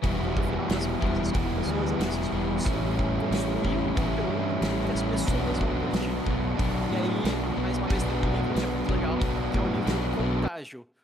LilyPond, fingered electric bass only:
\new Staff \with { instrumentName = "Fingered electric bass" } { \clef bass \time 4/4 \key e \dorian \tempo 4 = 92 e,,4 e,,8 e,,8 e,,8 d,8 e,,8 e,,8 | a,,4 a,,8 a,,8 a,,8 g,8 a,,8 a,,8 | b,,4 b,,8 b,,8 b,,8 a,8 b,,8 b,,8 | b,,4 b,,8 b,,8 b,,8 a,8 b,,8 b,,8 | }